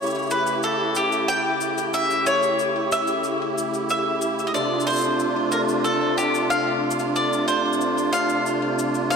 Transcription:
0.00 4.50 C#3 medium
0.00 9.16 A3 medium
0.00 4.50 E4 medium
0.00 4.51 G4 medium
0.00 0.27 C#5 medium
0.00 cabasa soft
0.06 cabasa soft
0.10 cabasa soft
0.15 cabasa soft
0.18 cabasa soft
0.22 cabasa soft
0.26 cabasa soft
0.30 0.63 B4 medium
0.30 cabasa medium
0.47 cabasa soft
0.63 0.97 A4 medium
0.63 cabasa soft
0.95 1.30 G4 medium
0.95 cabasa medium
1.12 cabasa soft
1.28 1.93 G5 loud
1.28 cabasa soft
1.61 cabasa medium
1.78 cabasa medium
1.94 2.24 E5 medium
1.94 cabasa soft
2.10 cabasa soft
2.26 2.92 C#5 medium
2.26 cabasa medium
2.43 cabasa soft
2.59 cabasa soft
2.92 3.89 E5 loud
2.92 cabasa medium
3.07 cabasa soft
3.24 cabasa soft
3.58 cabasa medium
3.74 cabasa soft
3.89 4.47 E5 medium
3.89 cabasa medium
4.22 cabasa medium
4.39 cabasa soft
4.47 4.54 D#5 medium
4.54 9.16 C3 medium
4.54 9.16 D4 medium
4.54 9.16 F4 medium
4.54 4.86 D5 medium
4.54 cabasa soft
4.80 cabasa soft
4.87 5.51 C5 medium
4.87 cabasa soft
4.90 cabasa soft
4.93 cabasa soft
4.96 cabasa soft
4.98 cabasa medium
5.01 cabasa medium
5.03 cabasa soft
5.20 cabasa medium
5.52 5.61 A#4 medium
5.52 cabasa medium
5.69 cabasa soft
5.84 6.15 A4 medium
5.84 cabasa soft
6.18 6.51 G4 medium
6.18 cabasa medium
6.35 cabasa soft
6.50 7.17 F5 medium
6.50 cabasa medium
6.91 cabasa medium
6.99 cabasa soft
7.16 7.47 D5 medium
7.16 cabasa soft
7.33 cabasa soft
7.48 8.15 C5 medium
7.48 cabasa medium
7.73 cabasa soft
7.81 cabasa soft
7.98 cabasa soft
8.13 9.09 F5 medium
8.13 cabasa medium
8.29 cabasa soft
8.46 cabasa medium
8.79 cabasa medium
8.94 cabasa soft
9.10 9.16 F5 medium
9.10 cabasa medium

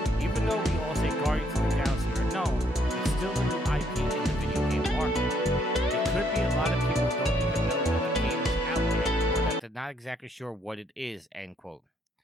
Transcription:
0.00 2.42 A3 medium
0.00 2.42 A4 medium
0.06 0.31 A1 loud
0.06 2.43 E3 medium
0.06 2.43 C4 medium
0.06 kick loud
0.06 closed hi-hat medium
0.21 closed hi-hat soft
0.36 0.48 A1 loud
0.36 closed hi-hat medium
0.51 closed hi-hat soft
0.66 0.78 E2 loud
0.66 kick loud
0.66 snare loud
0.66 closed hi-hat medium
0.96 1.08 A1 loud
0.96 closed hi-hat medium
1.11 closed hi-hat soft
1.26 1.38 A1 medium
1.26 kick loud
1.26 closed hi-hat medium
1.55 1.81 A1 loud
1.55 closed hi-hat medium
1.71 closed hi-hat medium
1.86 2.11 A1 medium
1.86 kick loud
1.86 snare loud
1.86 closed hi-hat medium
2.01 closed hi-hat soft
2.16 2.28 A1 medium
2.16 closed hi-hat medium
2.31 closed hi-hat medium
2.46 2.71 B1 loud
2.46 4.83 F#3 medium
2.46 3.64 B3 medium
2.46 3.64 D#4 medium
2.46 3.65 B4 medium
2.46 kick loud
2.46 closed hi-hat medium
2.61 closed hi-hat soft
2.76 2.88 B1 loud
2.76 closed hi-hat medium
2.91 closed hi-hat medium
3.06 3.18 F#1 loud
3.06 kick loud
3.06 snare loud
3.06 closed hi-hat medium
3.21 closed hi-hat soft
3.36 3.48 B1 loud
3.36 closed hi-hat medium
3.51 closed hi-hat medium
3.66 3.78 D2 medium
3.66 4.84 A3 medium
3.66 4.84 D4 medium
3.66 4.84 A4 medium
3.66 kick loud
3.66 closed hi-hat medium
3.81 snare soft
3.81 closed hi-hat soft
3.96 4.08 D1 loud
3.96 closed hi-hat medium
4.11 closed hi-hat medium
4.26 4.51 D1 loud
4.26 kick loud
4.26 snare loud
4.26 closed hi-hat medium
4.41 closed hi-hat soft
4.56 4.81 D2 loud
4.56 closed hi-hat medium
4.71 closed hi-hat medium
4.86 5.11 B1 loud
4.86 7.23 F#3 medium
4.86 9.60 B3 medium
4.86 7.23 D4 medium
4.86 5.16 A4 loud
4.86 7.23 A4 medium
4.86 5.17 A4 medium
4.86 kick loud
4.86 closed hi-hat medium
5.01 closed hi-hat soft
5.16 5.28 B1 loud
5.16 5.75 B4 medium
5.16 5.77 B4 loud
5.16 closed hi-hat medium
5.31 closed hi-hat medium
5.46 5.58 F#1 loud
5.46 closed hi-hat medium
5.76 5.88 B1 loud
5.76 6.68 E5 loud
5.76 6.65 E5 loud
5.76 closed hi-hat medium
5.91 closed hi-hat soft
6.06 6.18 B1 medium
6.06 kick loud
6.06 snare loud
6.06 closed hi-hat medium
6.36 6.61 B1 loud
6.36 closed hi-hat medium
6.51 closed hi-hat medium
6.66 6.91 B1 medium
6.66 7.27 D5 loud
6.66 7.25 D5 loud
6.66 closed hi-hat medium
6.81 closed hi-hat soft
6.96 7.08 B1 medium
6.96 closed hi-hat medium
7.11 closed hi-hat medium
7.26 7.51 A1 loud
7.26 9.60 E3 medium
7.26 9.60 C#4 medium
7.26 9.60 A4 medium
7.26 8.18 C#5 loud
7.26 kick loud
7.26 closed hi-hat medium
7.41 closed hi-hat soft
7.56 7.68 A1 medium
7.56 closed hi-hat medium
7.71 closed hi-hat medium
7.86 7.98 E2 loud
7.86 closed hi-hat medium
8.16 8.28 A1 loud
8.16 8.29 B4 loud
8.16 8.24 B4 medium
8.16 closed hi-hat medium
8.31 closed hi-hat medium
8.45 8.58 A1 medium
8.45 9.02 B4 loud
8.45 9.02 B4 medium
8.45 kick loud
8.45 snare loud
8.45 closed hi-hat medium
8.76 9.01 A1 loud
8.76 closed hi-hat medium
8.91 closed hi-hat medium
9.05 9.31 A1 medium
9.05 9.48 A4 loud
9.05 9.48 A4 medium
9.05 closed hi-hat medium
9.21 closed hi-hat soft
9.36 9.48 A1 medium
9.36 closed hi-hat medium
9.51 closed hi-hat medium

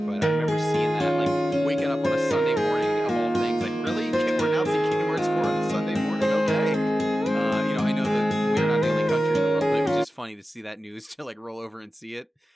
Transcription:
0.00 0.20 G#3 medium
0.00 0.20 F4 medium
0.22 2.30 D#3 medium
0.22 0.41 A#4 loud
0.42 0.50 A#4 medium
0.48 1.77 G#4 medium
0.48 1.02 G#4 medium
0.74 1.26 F4 medium
1.00 1.51 C#4 medium
1.00 1.52 F4 medium
1.26 2.04 F4 medium
1.52 2.36 C#4 medium
1.78 2.36 G#4 medium
2.04 2.60 F4 medium
2.04 2.32 C5 loud
2.31 4.39 D#3 medium
2.31 2.58 A#4 loud
2.57 3.86 D#4 medium
2.57 3.11 G#4 loud
2.82 3.34 F4 medium
3.09 3.59 A#3 medium
3.09 3.61 F4 medium
3.35 4.12 F4 medium
3.61 4.45 A#3 medium
3.87 4.65 D#4 medium
4.13 4.45 F4 medium
4.13 4.41 C5 loud
4.39 6.48 D#3 medium
4.39 4.66 A#4 loud
4.65 5.95 C4 medium
4.65 5.20 G#4 loud
4.91 5.43 G#4 medium
5.17 5.69 G#3 medium
5.17 5.70 F4 medium
5.44 6.21 G#4 medium
5.70 7.26 G#3 medium
5.95 6.73 C4 medium
6.22 6.99 G#4 medium
6.22 6.50 C5 loud
6.48 8.56 D#3 medium
6.48 6.76 A#4 loud
6.74 8.03 C4 medium
6.74 7.29 G#4 medium
7.00 7.52 G#4 medium
7.26 7.78 G#3 medium
7.26 7.79 C5 medium
7.52 8.30 G#4 medium
7.79 9.12 G#3 medium
8.05 8.63 C4 medium
8.05 8.59 G#4 medium
8.31 9.08 G#4 medium
8.57 10.05 D#3 medium
8.57 8.84 A#4 medium
8.83 10.05 F4 medium
8.83 9.11 C5 loud
9.09 9.61 A#4 medium
9.35 9.86 C#4 medium
9.61 9.89 G#4 loud
9.61 10.05 A#4 medium
9.87 10.05 C#4 medium
9.87 10.05 F4 medium

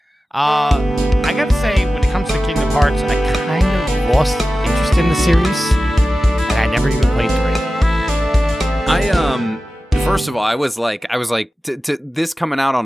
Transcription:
0.46 0.74 A3 medium
0.71 0.90 G1 loud
0.71 0.95 D3 medium
0.71 0.95 A3 medium
0.71 0.96 B3 medium
0.71 1.52 B3 medium
0.71 0.96 G4 medium
0.71 9.09 A4 medium
0.71 4.88 G5 medium
0.71 6.99 B5 medium
0.71 kick loud
0.71 closed hi-hat medium
0.97 1.27 G1 loud
0.97 1.94 D3 medium
0.97 1.95 A3 medium
0.97 1.95 B3 medium
0.97 1.95 G4 medium
0.97 closed hi-hat medium
1.12 kick medium
1.24 cross-stick loud
1.24 closed hi-hat medium
1.50 1.69 G1 medium
1.50 1.79 D4 medium
1.50 kick medium
1.50 closed hi-hat medium
1.77 1.95 G1 medium
1.77 2.29 B3 medium
1.77 kick medium
1.77 closed hi-hat medium
2.03 2.22 G1 medium
2.03 kick medium
2.03 closed hi-hat medium
2.29 2.48 G1 medium
2.29 2.54 A3 medium
2.29 cross-stick loud
2.29 closed hi-hat loud
2.55 2.74 F#1 medium
2.55 2.80 D3 medium
2.55 2.80 A3 medium
2.55 2.80 B3 medium
2.55 2.80 G4 medium
2.55 closed hi-hat medium
2.70 closed hi-hat medium
2.81 3.01 G1 loud
2.81 3.06 D3 medium
2.81 3.06 A3 medium
2.81 3.06 B3 medium
2.81 3.63 B3 medium
2.81 3.06 G4 medium
2.81 kick loud
2.81 closed hi-hat medium
3.08 3.37 G1 loud
3.08 4.05 D3 medium
3.08 4.05 A3 medium
3.08 4.05 B3 medium
3.08 4.06 G4 medium
3.08 closed hi-hat medium
3.35 cross-stick loud
3.35 closed hi-hat medium
3.61 3.80 G1 medium
3.61 3.89 D4 medium
3.61 kick medium
3.61 closed hi-hat medium
3.87 4.06 G1 loud
3.87 4.42 B3 medium
3.87 closed hi-hat medium
4.13 4.32 G1 loud
4.13 kick medium
4.13 closed hi-hat medium
4.28 closed hi-hat soft
4.40 4.68 G1 medium
4.40 4.68 A3 medium
4.40 cross-stick loud
4.40 closed hi-hat loud
4.66 4.85 A1 medium
4.66 4.90 D3 medium
4.66 4.90 A3 medium
4.66 4.90 B3 medium
4.66 4.94 D4 medium
4.66 4.91 D4 medium
4.66 closed hi-hat medium
4.92 5.11 B1 loud
4.92 5.16 D3 medium
4.92 5.17 A3 medium
4.92 5.17 B3 medium
4.92 5.35 F#4 loud
4.92 5.17 F#4 medium
4.92 7.01 D5 medium
4.92 kick loud
4.92 closed hi-hat medium
5.18 5.48 B1 loud
5.18 6.15 D3 medium
5.18 6.16 A3 medium
5.18 6.16 B3 medium
5.18 6.16 F#4 medium
5.18 closed hi-hat medium
5.33 5.47 G4 medium
5.33 kick medium
5.45 5.99 E4 medium
5.45 cross-stick loud
5.45 closed hi-hat medium
5.71 5.90 B1 medium
5.71 kick medium
5.71 closed hi-hat medium
5.98 6.17 B1 loud
5.98 6.40 D4 medium
5.98 kick medium
5.98 closed hi-hat medium
6.24 6.43 B1 loud
6.24 kick medium
6.24 closed hi-hat medium
6.38 6.52 E4 medium
6.38 closed hi-hat soft
6.50 6.69 B1 medium
6.50 6.77 D4 medium
6.50 cross-stick loud
6.50 closed hi-hat loud
6.76 6.96 G1 loud
6.76 7.01 D3 medium
6.76 7.01 A3 medium
6.76 7.01 B3 medium
6.76 7.01 F#4 medium
6.76 closed hi-hat medium
6.91 closed hi-hat soft
7.02 7.22 A1 loud
7.02 7.27 E3 medium
7.02 7.27 A3 medium
7.02 7.27 C4 medium
7.02 7.84 C4 medium
7.02 7.27 A4 medium
7.02 9.11 E5 medium
7.02 9.11 A5 medium
7.02 kick loud
7.02 closed hi-hat medium
7.29 7.59 A1 loud
7.29 8.26 E3 medium
7.29 8.26 A3 medium
7.29 8.26 C4 medium
7.29 8.27 B4 medium
7.29 closed hi-hat medium
7.55 cross-stick loud
7.55 closed hi-hat medium
7.82 8.01 A1 loud
7.82 8.10 E4 medium
7.82 kick medium
7.82 closed hi-hat medium
8.08 8.27 A1 medium
8.08 8.63 D4 medium
8.08 closed hi-hat medium
8.34 8.53 A1 medium
8.34 kick medium
8.34 closed hi-hat medium
8.49 closed hi-hat soft
8.60 8.80 A1 medium
8.60 9.02 C4 medium
8.60 cross-stick loud
8.60 closed hi-hat medium
8.86 9.06 F#1 medium
8.86 9.11 E3 medium
8.86 9.11 A3 medium
8.86 9.11 C4 medium
8.86 9.12 A4 medium
8.86 closed hi-hat medium
9.02 closed hi-hat medium
9.13 9.29 G1 medium
9.13 9.29 D3 medium
9.13 9.29 A3 medium
9.13 9.29 B3 medium
9.13 9.29 G4 medium
9.13 9.38 A4 medium
9.13 9.38 B4 medium
9.13 9.38 G5 medium
9.13 kick loud
9.13 snare medium
9.92 10.17 G1 medium
9.92 10.17 D3 medium
9.92 10.17 A3 medium
9.92 10.17 B3 medium
9.92 10.17 G4 medium
9.92 kick loud
9.92 crash medium

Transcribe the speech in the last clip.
Uh I gotta say, when it comes to Kingdom Hearts, I kind of lost interest in the series, and I never even played three. I um first of all, I was like I was like to, to this coming out on